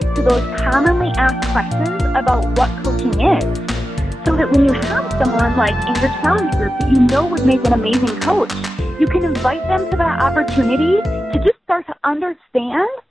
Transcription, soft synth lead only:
0, 0, Header, 1, 2, 480
1, 0, Start_track
1, 0, Tempo, 566038
1, 1692, Time_signature, 4, 2, 24, 8
1, 9738, End_track
2, 0, Start_track
2, 0, Title_t, "Soft synth lead"
2, 0, Program_c, 0, 80
2, 11, Note_on_c, 0, 74, 98
2, 250, Note_on_c, 0, 76, 101
2, 263, Note_off_c, 0, 74, 0
2, 613, Note_on_c, 0, 77, 102
2, 626, Note_off_c, 0, 76, 0
2, 733, Note_on_c, 0, 79, 118
2, 746, Note_off_c, 0, 77, 0
2, 1448, Note_off_c, 0, 79, 0
2, 1453, Note_on_c, 0, 77, 111
2, 2378, Note_off_c, 0, 77, 0
2, 3613, Note_on_c, 0, 72, 94
2, 3854, Note_on_c, 0, 74, 95
2, 3867, Note_off_c, 0, 72, 0
2, 4091, Note_on_c, 0, 76, 100
2, 4104, Note_off_c, 0, 74, 0
2, 4447, Note_off_c, 0, 76, 0
2, 4453, Note_on_c, 0, 77, 104
2, 4569, Note_on_c, 0, 81, 125
2, 4582, Note_off_c, 0, 77, 0
2, 5291, Note_on_c, 0, 79, 109
2, 5304, Note_off_c, 0, 81, 0
2, 6251, Note_off_c, 0, 79, 0
2, 7452, Note_on_c, 0, 72, 96
2, 7931, Note_on_c, 0, 76, 105
2, 7943, Note_off_c, 0, 72, 0
2, 8408, Note_on_c, 0, 77, 114
2, 8421, Note_off_c, 0, 76, 0
2, 8882, Note_off_c, 0, 77, 0
2, 8887, Note_on_c, 0, 77, 109
2, 9368, Note_on_c, 0, 76, 100
2, 9381, Note_off_c, 0, 77, 0
2, 9738, Note_off_c, 0, 76, 0
2, 9738, End_track
0, 0, End_of_file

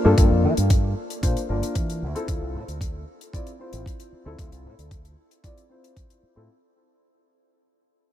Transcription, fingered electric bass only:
0, 0, Header, 1, 3, 480
1, 0, Start_track
1, 0, Key_signature, -1, "minor"
1, 0, Tempo, 526316
1, 160, Time_signature, 4, 2, 24, 8
1, 7409, End_track
2, 0, Start_track
2, 0, Title_t, "Fingered electric bass"
2, 0, Program_c, 0, 33
2, 47, Note_on_c, 0, 43, 84
2, 140, Note_off_c, 0, 43, 0
2, 162, Note_on_c, 0, 43, 92
2, 262, Note_off_c, 0, 43, 0
2, 285, Note_on_c, 0, 41, 98
2, 401, Note_on_c, 0, 52, 74
2, 415, Note_off_c, 0, 41, 0
2, 501, Note_off_c, 0, 52, 0
2, 525, Note_on_c, 0, 43, 80
2, 847, Note_off_c, 0, 43, 0
2, 1121, Note_on_c, 0, 46, 81
2, 1221, Note_off_c, 0, 46, 0
2, 1361, Note_on_c, 0, 31, 99
2, 1461, Note_off_c, 0, 31, 0
2, 1601, Note_on_c, 0, 52, 73
2, 1844, Note_on_c, 0, 38, 74
2, 1857, Note_off_c, 0, 52, 0
2, 1942, Note_off_c, 0, 38, 0
2, 2081, Note_on_c, 0, 38, 92
2, 2181, Note_off_c, 0, 38, 0
2, 2205, Note_on_c, 0, 36, 96
2, 2320, Note_on_c, 0, 45, 80
2, 2334, Note_off_c, 0, 36, 0
2, 2420, Note_off_c, 0, 45, 0
2, 2444, Note_on_c, 0, 38, 76
2, 2766, Note_off_c, 0, 38, 0
2, 3403, Note_on_c, 0, 33, 85
2, 3499, Note_off_c, 0, 33, 0
2, 3881, Note_on_c, 0, 38, 82
2, 3978, Note_off_c, 0, 38, 0
2, 4000, Note_on_c, 0, 38, 93
2, 4101, Note_off_c, 0, 38, 0
2, 4124, Note_on_c, 0, 36, 93
2, 4239, Note_on_c, 0, 45, 74
2, 4253, Note_off_c, 0, 36, 0
2, 4340, Note_off_c, 0, 45, 0
2, 4363, Note_on_c, 0, 38, 76
2, 4686, Note_off_c, 0, 38, 0
2, 5805, Note_on_c, 0, 45, 82
2, 5900, Note_off_c, 0, 45, 0
2, 7409, End_track
3, 0, Start_track
3, 0, Title_t, "Muted fingered electric bass strokes"
3, 3760, Note_on_c, 9, 29, 37
3, 3851, Note_off_c, 9, 29, 0
3, 5681, Note_on_c, 9, 29, 37
3, 5772, Note_off_c, 9, 29, 0
3, 7409, End_track
0, 0, End_of_file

